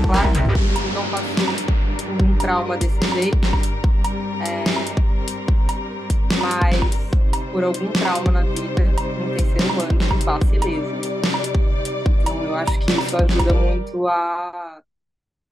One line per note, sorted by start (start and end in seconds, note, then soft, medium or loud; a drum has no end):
0.00 0.12 C2 loud
0.00 0.51 C3 medium
0.00 0.51 D#3 medium
0.00 0.51 C4 medium
0.00 0.51 G4 loud
0.00 kick loud
0.14 0.33 C2 medium
0.14 0.39 A#4 medium
0.14 0.39 A#5 medium
0.14 snare medium
0.14 ride soft
0.24 kick medium
0.24 high tom medium
0.24 low woodblock medium
0.35 0.53 C2 loud
0.35 closed hi-hat medium
0.35 mid tom medium
0.45 mid tom medium
0.55 7.09 G2 medium
0.55 7.09 G3 medium
0.55 3.81 D4 medium
0.55 7.09 A#4 medium
0.55 kick loud
0.55 downlifter medium
0.76 closed hi-hat medium
0.76 low woodblock medium
1.17 closed hi-hat medium
1.37 snare loud
1.48 low woodblock medium
1.58 closed hi-hat medium
1.68 kick loud
1.99 closed hi-hat medium
2.20 kick loud
2.40 closed hi-hat medium
2.40 low woodblock medium
2.81 kick medium
2.81 closed hi-hat medium
3.02 snare loud
3.12 low woodblock medium
3.22 closed hi-hat medium
3.33 kick loud
3.43 snare medium
3.53 kick medium
3.53 low woodblock medium
3.63 closed hi-hat medium
3.84 7.09 C4 medium
3.84 kick loud
4.04 closed hi-hat medium
4.04 low woodblock medium
4.46 closed hi-hat medium
4.66 snare loud
4.76 low woodblock soft
4.87 closed hi-hat medium
4.97 kick loud
5.28 closed hi-hat medium
5.48 kick loud
5.69 closed hi-hat medium
5.69 low woodblock medium
6.10 kick medium
6.10 closed hi-hat medium
6.30 snare loud
6.41 low woodblock medium
6.51 closed hi-hat medium
6.61 kick loud
6.72 snare medium
6.82 kick medium
6.82 low woodblock soft
6.92 closed hi-hat medium
7.13 13.46 C3 medium
7.13 13.46 G3 medium
7.13 13.46 D#4 medium
7.13 10.38 C5 medium
7.13 kick loud
7.33 closed hi-hat medium
7.33 low woodblock medium
7.74 closed hi-hat medium
7.95 snare loud
8.05 low woodblock medium
8.15 closed hi-hat medium
8.26 kick loud
8.56 closed hi-hat medium
8.77 kick loud
8.98 closed hi-hat medium
8.98 low woodblock medium
9.39 kick medium
9.39 closed hi-hat medium
9.59 snare loud
9.70 low woodblock medium
9.80 closed hi-hat medium
9.90 kick loud
10.00 snare medium
10.11 kick medium
10.11 low woodblock medium
10.21 closed hi-hat medium
10.41 13.47 D5 medium
10.41 kick loud
10.62 closed hi-hat medium
10.62 low woodblock medium
11.03 closed hi-hat medium
11.24 snare loud
11.34 low woodblock medium
11.44 closed hi-hat medium
11.55 kick loud
11.85 closed hi-hat medium
12.06 kick loud
12.26 closed hi-hat medium
12.26 low woodblock medium
12.67 kick medium
12.67 closed hi-hat medium
12.67 low woodblock medium
12.88 snare loud
12.98 low woodblock medium
13.09 closed hi-hat medium
13.19 kick loud
13.29 snare medium
13.39 kick medium
13.39 closed hi-hat soft
13.39 low woodblock medium
13.50 13.69 G3 medium
13.50 13.69 G4 medium
13.50 13.69 A#4 medium
13.50 13.69 D5 medium
13.50 kick loud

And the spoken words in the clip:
Claro que todo mundo não passou por um trauma desse jeito, mas por algum trauma na vida, não tem ser humano que passe ileso, né? Então, eu acho que isso ajuda muito a,